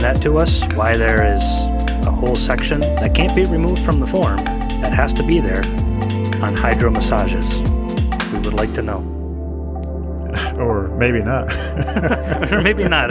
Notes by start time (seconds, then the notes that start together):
Already playing: C2 C3 A#3 D4 E4 C5
0.00 open hi-hat
0.11 A#3 D4, kick, shaker
0.19 E4
0.39 shaker
0.47 E2, kick, open hi-hat
0.62 low woodblock, shaker
0.70 finger snap
0.85 low woodblock, shaker
0.94 A#1, open hi-hat
1.08 low woodblock, shaker
1.14 A#1 A#2 A3 C4, kick
1.19 D4 F5
1.41 open hi-hat
1.46 A4
1.56 shaker
1.79 shaker
1.88 finger snap, open hi-hat
1.99 A3 C4, kick
2.03 D4, shaker
2.12 F1
2.26 low woodblock, shaker
2.35 open hi-hat
2.50 shaker
2.58 finger snap
2.74 shaker
2.81 D2 D5, open hi-hat
2.97 A3, low woodblock, shaker
3.05 A#1 C4, kick
3.09 D4
3.20 low woodblock
3.28 G5, open hi-hat
3.44 shaker
3.67 shaker
3.76 open hi-hat
3.86 A3 C4
3.90 D4, kick, shaker
4.15 shaker
4.22 kick, open hi-hat
4.38 low woodblock, shaker
4.46 F1 G5, finger snap
4.61 low woodblock, shaker
4.70 F1, open hi-hat
4.84 low woodblock, shaker
4.89 G3 A3 B3, kick
4.93 G1
4.97 F4
5.16 open hi-hat
5.31 shaker
5.55 shaker
5.63 finger snap, open hi-hat
5.72 F3 A3 B4
5.78 B3, kick, shaker
5.82 F4
5.87 G2
6.01 low woodblock, shaker
6.10 open hi-hat
6.24 shaker
6.33 finger snap
6.48 shaker
6.57 B1, open hi-hat
6.71 A3, low woodblock, shaker
6.79 G1 B3 F4, kick
6.95 low woodblock, shaker
7.04 open hi-hat
7.18 shaker
7.41 shaker
7.50 open hi-hat
7.60 A3
7.65 B3 F4, kick, shaker
7.89 shaker
7.97 kick, open hi-hat
8.12 low woodblock, shaker
8.20 finger snap, clap
8.35 F1, low woodblock, shaker
8.44 G1, open hi-hat
8.58 clap, low woodblock, shaker
8.63 C4 E4
8.67 D2 D3 F4 G4
8.95 D4
9.10 G4
9.19 E5
9.44 C5
9.75 low woodblock
10.46 low woodblock
10.70 low woodblock
11.87 low woodblock
12.11 low woodblock
12.34 low woodblock
12.39 C3 D4 E4
12.43 C2 A#4
12.71 A#3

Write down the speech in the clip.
that to us, why there is a whole section that can't be removed from the form that has to be there on hydro massages, we would like to know. or maybe not. or maybe not.